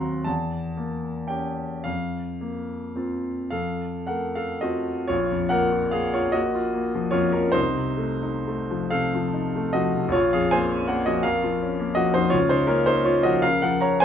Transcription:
Already playing: D#2 F#3 C4 F#4 F#5 A#5 C6
0.24 E2 A5
0.77 A#3
1.28 C#4 G4 G5
1.84 F2 F5
2.41 A#3
2.96 C4 F4
3.50 F2 A4 F5
4.07 A3 A#4 F#5
4.35 A4 F5
4.61 C4 F4 F#4 D#5
5.08 A#1 F4 C#5
5.31 F2
5.49 A#3 A#4 F#5
5.72 F4
5.91 A#3 G#4 F5
6.14 F4 C#5
6.32 A#3 F#4 D#5
6.55 F4
6.74 A#3
6.95 F3
7.11 F2 F4 C#5
7.32 F3 C#4 A#4
7.52 C2 D#4 C5
7.74 C3
7.97 A3
8.23 D#4
8.48 A3
8.70 F3
8.90 C3 A4 F5
9.14 F3
9.34 D#4
9.56 A3
9.73 F3 F#4 D#5
9.95 C3
10.08 A#1 C#5
10.13 F4
10.33 F2 G#4 F5
10.51 A#3 C5 G#5
10.71 C#4
10.87 A#3 A#4 F#5
11.06 F3 F#4 D#5
11.23 F2 A#4 F5
11.44 F3
11.62 C#4
11.79 A#3
11.95 F3 F#4 D#5
12.14 F2 D#4 C5
12.30 C#2 F4 C#5
12.49 C#3 D#4 C5
12.67 A#3 C#4 A#4
12.86 C#4 D#4 C5
13.05 A#3 F4 C#5
13.23 F3 F#4 D#5
13.42 C#3 A#4 F5
13.62 F3 A#4 F#5
13.81 C#4 C#5 A#5
14.00 G#5

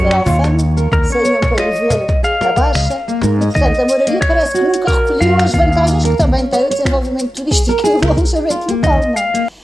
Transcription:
Already playing: F#2 F#4 C#5
0.11 finger snap, shaker
0.26 D#2 F4, cajon bass, shaker
0.44 cajon slap, shaker
0.59 shaker
0.77 A#4, shaker
0.92 D#2 A#4, kick, shaker
1.10 C#4 C#5, shaker
1.25 C#5, shaker
1.42 C#5, kick, cajon bass, cajon slap, shaker
1.58 F4 D#5, finger snap, shaker
1.76 shaker
1.90 cajon bass, shaker
2.09 kick, cajon slap, shaker
2.23 G#4 F5, shaker
2.41 A#4, cajon slap, shaker
2.56 A#4, kick, cajon slap, shaker
2.75 C#2 D#5, finger snap, shaker
2.90 shaker
3.08 A#3, shaker
3.22 G#2 A#4, cajon slap, shaker
3.41 D#5, shaker
3.55 D#2 D#4 D#5, kick, closed hi-hat, shaker
3.74 shaker
3.89 shaker
4.07 A#3, closed hi-hat, shaker
4.21 C#5, finger snap, kick, closed hi-hat, shaker
4.41 shaker
4.54 F#4, shaker
4.74 closed hi-hat, shaker
4.87 A#4, kick, closed hi-hat, shaker
5.07 shaker
5.21 F#2 F#4 F5, shaker
5.39 finger snap, closed hi-hat, shaker
5.53 D#2 F4 F5, kick, closed hi-hat, shaker
5.72 shaker
5.87 shaker
6.04 A#4, closed hi-hat, shaker
6.19 D#2 A#4, kick, closed hi-hat, shaker
6.37 C#4, shaker
6.52 C#5, shaker
6.70 C#5, closed hi-hat, shaker
6.85 F4, finger snap, kick, closed hi-hat, shaker
7.05 shaker
7.19 shaker
7.37 closed hi-hat, shaker
7.51 G#4, kick, closed hi-hat, shaker
7.69 A#4, shaker
7.84 G#4, shaker
8.02 C#2 A#4, finger snap, closed hi-hat, shaker
8.17 kick, closed hi-hat, shaker
8.36 shaker
8.50 F4, shaker
8.68 A#3, closed hi-hat, shaker
8.83 D#2 D#4 D#5, kick, closed hi-hat, shaker
9.02 shaker
9.16 F5, shaker
9.34 A#3, closed hi-hat, shaker

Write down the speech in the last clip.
ver a Alfama, saíam para ir ver a Baixa. E, portanto, a moraria parece que nunca recolheu as vantagens que também tem o desenvolvimento turístico e o alojamento local, não é?